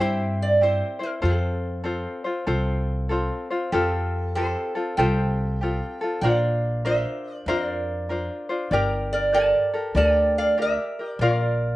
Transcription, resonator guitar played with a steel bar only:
0.01 0.41 E5 medium
0.42 0.63 D5 medium
0.63 0.99 C5 medium
1.03 1.09 A#4 medium
1.25 3.07 A4 medium
3.72 4.31 F4 medium
3.72 4.35 A4 medium
4.35 4.94 A4 medium
4.35 4.97 C5 medium
4.97 6.19 C5 medium
4.97 6.21 G5 medium
6.21 6.81 D5 medium
6.21 6.85 F5 medium
6.85 7.44 C5 medium
6.85 7.33 E5 medium
7.33 7.48 D5 medium
7.48 8.46 A#4 medium
7.48 8.45 D5 medium
8.73 9.09 G4 medium
8.73 9.13 A#4 medium
9.13 9.33 A#4 medium
9.13 9.35 D5 medium
9.34 9.92 D5 medium
9.34 9.97 A5 loud
9.97 10.33 D5 medium
9.97 10.37 G5 loud
10.38 10.57 D5 medium
10.38 10.60 F5 medium
10.62 11.18 A#4 medium
10.62 11.09 E5 medium
11.09 11.21 D5 medium
11.21 11.76 A#4 medium
11.21 11.76 D5 medium

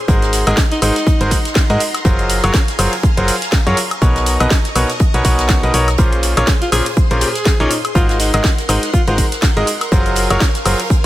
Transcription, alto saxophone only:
0.47 0.57 G#4 medium
0.71 0.80 D#4 medium
0.82 1.21 D#4 loud
6.62 6.70 F4 medium
6.72 6.86 G#4 medium
7.21 7.59 G#4 medium
7.60 7.67 D#4 medium
7.70 7.80 D#4 medium
7.95 8.04 F4 medium
8.09 8.16 F4 medium
8.20 8.33 D#4 medium
8.69 8.91 D#4 loud
8.93 9.02 F4 medium
9.08 9.14 F4 medium

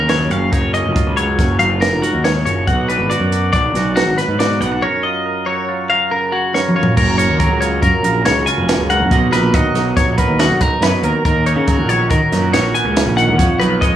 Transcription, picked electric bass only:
0.00 0.27 D#2 medium
0.30 0.50 F#1 medium
0.53 0.82 F#1 medium
0.84 0.94 F1 medium
1.07 1.36 C#2 medium
1.39 1.58 F#1 medium
1.60 1.92 F#1 medium
1.92 2.02 F1 medium
2.14 2.43 D#2 medium
2.45 2.65 F#1 medium
2.68 2.97 B1 medium
2.99 3.09 G#1 medium
3.20 3.50 F#2 medium
3.53 3.73 B1 medium
3.74 4.06 B1 medium
4.06 4.16 G#1 medium
4.28 4.58 G#2 medium
4.60 4.80 B1 medium
6.97 7.26 F#1 medium
7.29 7.50 D#2 medium
7.50 7.79 C#2 medium
7.82 7.92 F#2 loud
8.03 8.23 A#1 medium
8.25 8.44 C#2 medium
8.58 8.77 F1 medium
8.78 9.02 C#2 medium
9.00 9.10 F#1 medium
9.11 9.30 B1 loud
9.32 9.51 A#1 medium
9.54 9.63 D#2 medium
9.74 9.94 B1 medium
10.06 10.16 A#1 medium
10.28 10.47 D#2 medium
10.49 10.69 B1 medium
10.81 10.91 F#2 medium
11.03 11.12 D#2 loud
11.25 11.54 D#2 medium
11.56 11.79 C#3 medium
11.78 12.07 A#1 medium
12.11 12.20 D#3 medium
12.32 12.51 F#2 medium
12.53 12.72 A#1 medium
12.85 13.04 C#2 medium
13.06 13.29 A#1 medium
13.27 13.37 D#2 medium
13.39 13.58 F2 loud
13.61 13.80 B1 medium
13.82 13.91 F2 medium

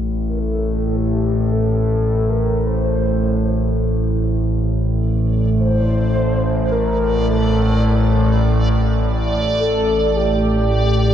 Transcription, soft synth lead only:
0.29 0.41 A#4 medium
0.39 0.87 A4 medium
0.87 0.98 A4 soft
0.97 1.53 G4 medium
1.52 2.31 A4 medium
2.29 2.68 A#4 medium
2.66 3.82 C5 loud
5.58 6.68 C5 loud
6.72 7.25 A#4 medium
7.29 8.40 A4 medium
9.60 10.18 A4 loud
10.16 11.14 G4 loud

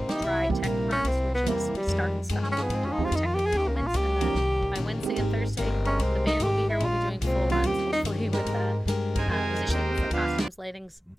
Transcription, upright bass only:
0.08 muted upright bass stroke soft
0.21 0.61 C2 medium
0.62 1.03 A#1 medium
1.04 1.45 C2 medium
1.46 1.72 E2 medium
1.73 muted upright bass stroke soft
1.87 2.27 F2 medium
2.30 2.68 G2 medium
2.69 2.84 G#2 medium
2.84 2.97 F2 medium
2.98 3.10 D#2 medium
3.11 3.51 F2 loud
3.52 3.67 D#2 medium
3.67 3.79 C#2 medium
3.80 3.93 A#1 medium
3.94 4.34 C#2 medium
4.34 4.75 C2 medium
4.76 5.02 A#1 medium
5.04 muted upright bass stroke soft
5.17 5.57 G#1 medium
5.58 5.98 G1 loud
5.98 6.39 C2 loud
6.39 6.79 G#1 loud
6.79 7.20 A#1 medium
7.21 7.62 C2 loud
7.62 8.03 D#2 medium
8.03 8.44 G2 loud
8.45 8.85 G#2 medium
8.86 9.27 G2 loud
9.27 9.68 F2 loud
9.68 10.09 D#2 loud
10.10 10.48 D2 medium

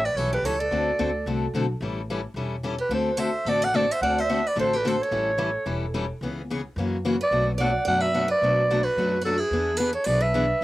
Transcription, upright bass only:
0.00 0.12 A1 medium
0.15 0.39 B1 medium
0.42 0.66 C#2 medium
0.71 0.93 D2 medium
1.00 1.23 D2 medium
1.26 1.50 C2 medium
1.53 1.77 B1 medium
1.81 2.25 A1 medium
2.34 2.79 E1 medium
2.89 3.34 D2 medium
3.45 3.90 A1 medium
4.01 4.45 D2 medium
4.56 5.00 A1 medium
5.11 5.55 A1 medium
5.66 6.10 E1 medium
6.21 6.65 C#2 medium
6.76 7.20 F#2 medium
7.31 7.75 B1 medium
7.86 8.31 F#2 medium
8.42 8.86 B1 medium
8.96 9.40 F#2 medium
9.51 9.95 E2 medium
10.06 10.50 B1 medium

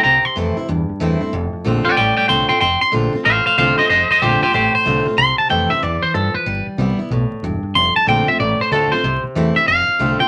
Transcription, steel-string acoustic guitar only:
0.04 0.66 C3 medium
0.36 0.56 E3 medium
0.36 0.56 A3 loud
0.36 0.57 C4 medium
0.36 0.56 E4 loud
0.57 0.69 C4 soft
0.57 0.68 E4 medium
0.69 1.31 G2 medium
1.00 1.20 E3 medium
1.00 1.20 A3 medium
1.00 1.21 C4 medium
1.00 1.19 E4 loud
1.21 1.33 C4 soft
1.21 1.32 E4 medium
1.33 1.95 F2 medium
1.64 1.84 D3 medium
1.64 1.85 A3 medium
1.64 1.85 C4 loud
1.64 1.84 F4 loud
1.85 1.98 C4 soft
1.85 1.96 F4 medium
1.97 2.59 A2 medium
2.28 2.48 D3 medium
2.28 2.49 A3 loud
2.28 2.49 C4 medium
2.28 2.47 F4 loud
2.49 2.62 C4 soft
2.49 2.60 F4 medium
2.61 3.23 F2 medium
2.92 3.12 D3 medium
2.92 3.13 A3 medium
2.92 3.13 C4 loud
2.92 3.12 F4 loud
3.13 3.26 C4 medium
3.13 3.25 F4 medium
3.26 3.88 A2 medium
3.57 3.77 D3 medium
3.57 3.78 A3 medium
3.57 3.78 C4 loud
3.57 3.77 F4 loud
3.78 3.90 C4 medium
3.78 3.89 F4 medium
3.90 4.52 F2 medium
4.22 4.41 D3 medium
4.22 4.42 A3 loud
4.22 4.42 C4 medium
4.22 4.41 F4 loud
4.42 4.55 C4 medium
4.42 4.54 F4 medium
4.54 5.16 A2 medium
4.85 5.05 D3 medium
4.85 5.06 A3 medium
4.85 5.06 C4 medium
4.85 5.04 F4 medium
5.05 5.19 C4 medium
5.05 5.17 F4 medium
5.18 5.80 C3 medium
5.49 5.69 E3 medium
5.49 5.70 A3 medium
5.49 5.70 C4 medium
5.49 5.68 E4 medium
5.70 5.83 C4 soft
5.70 5.82 E4 medium
5.83 6.14 E3 medium
6.15 6.46 F3 medium
6.46 6.77 G3 medium
6.78 6.98 G3 medium
6.78 6.99 B3 medium
6.78 6.98 E4 medium
6.99 7.12 B3 medium
6.99 7.10 E4 medium
7.11 7.42 A2 medium
7.44 7.74 G2 medium
7.75 8.37 F2 medium
8.07 8.26 D3 medium
8.07 8.27 A3 medium
8.07 8.27 C4 loud
8.07 8.26 F4 medium
8.28 8.40 C4 medium
8.28 8.39 F4 medium
8.40 9.02 A2 medium
8.72 8.91 D3 medium
8.72 8.92 A3 medium
8.72 8.92 C4 loud
8.72 8.90 F4 loud
8.92 9.04 C4 medium
8.92 9.03 F4 medium
9.04 9.66 C3 medium
9.35 9.55 E3 medium
9.35 9.55 A3 loud
9.35 9.56 C4 loud
9.35 9.55 E4 medium
9.56 9.67 E4 medium
9.68 10.28 F2 medium
9.99 10.19 D3 medium
9.99 10.19 A3 loud
9.99 10.20 C4 loud
9.99 10.18 F4 loud
10.19 10.28 C4 medium
10.19 10.28 F4 medium

